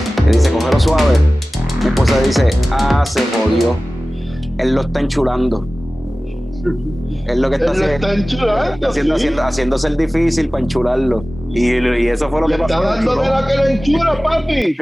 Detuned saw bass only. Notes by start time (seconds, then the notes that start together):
0.18 D2
0.45 E2
0.72 G1
1.00 D2
1.54 E1
1.97 A1
2.09 E1
2.52 B1
2.63 E1
3.45 E2
3.72 E1
12.45 E1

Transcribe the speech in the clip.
que dice, cógelo suave, mi esposa dice, ah, se jodió. Él lo está enchulando. es lo que está, haciendo, haciendo, haciéndose el difícil para enchularlo. Y, y, eso fue lo le que está dando de la que le enchula, papi.